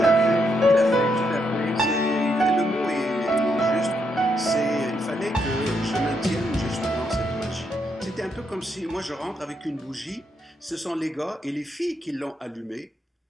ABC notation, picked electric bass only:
X:1
M:6/8
L:1/8
Q:3/8=68
K:A
V:1 name="Picked electric bass" clef=bass
z6 | z6 | z6 | A,,, A,,, A,,, A,,, A,,, ^D,, |
E,,, E,,, E,,, E,,, E,,, C,, | D,, D,, D,, D,, D,, D,, | A,,, A,,, A,,, A,,, A,,, A,,, |]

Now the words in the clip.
Tout à fait, tout à fait, tout à fait. Le mot est, est juste. Il fallait que je maintienne justement cette magie. C'était un peu comme si moi je rentre avec une bougie, ce sont les gars et les filles qui l'ont allumée,